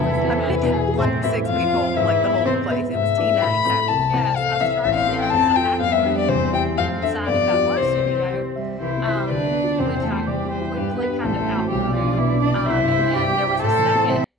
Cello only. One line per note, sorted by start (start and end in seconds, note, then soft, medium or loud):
0.00 0.72 E3 medium
0.99 1.25 C3 medium
1.24 1.48 E3 medium
1.48 1.96 F3 medium
1.96 2.44 E3 medium
2.46 2.54 C3 medium
2.70 2.78 B2 medium
3.19 3.36 E3 medium
3.65 3.83 E3 medium
4.13 4.31 E3 medium
4.61 4.79 E3 medium
4.85 5.34 E3 medium
5.33 5.82 F3 medium
5.81 6.77 G3 medium
6.77 7.24 F3 medium
7.27 7.81 F3 medium
7.79 8.25 E3 soft
8.30 8.38 E3 soft
8.55 8.80 G3 medium
8.81 8.89 E3 medium
9.07 9.15 E4 medium
9.32 9.81 D4 medium
9.80 10.06 C4 medium
10.04 10.30 A3 medium
10.28 10.75 G3 medium
10.76 10.98 G3 medium
10.99 11.07 B3 medium
11.23 11.32 A3 medium
11.30 11.39 G3 medium
11.38 11.71 A3 medium
11.72 11.94 G3 medium
11.94 12.20 F3 medium
12.19 12.41 E3 medium
12.42 12.50 D4 medium
12.67 13.16 E4 medium
13.14 13.61 G4 medium
13.62 14.08 A4 medium
14.09 14.24 C4 medium